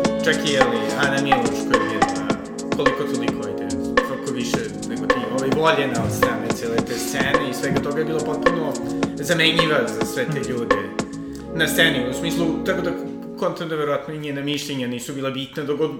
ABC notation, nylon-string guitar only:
X:1
M:4/4
L:1/8
Q:1/4=107
K:Db
V:1 name="Nylon-string guitar"
=A, ^C ^G =E C G E C | z8 | z8 | z8 |
z8 | z8 |]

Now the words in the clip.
čak i, jeli, Ana Miloš koja je bila koliko toliko, ajde, svako više nego ti, ovaj, voljena od strane cele te scene i svega toga je bilo potpuno zamenjiva za sve te hm. ljude na sceni, u smislu, tako da kontam da verovatno i njena mišljenja nisu bila bitna, dok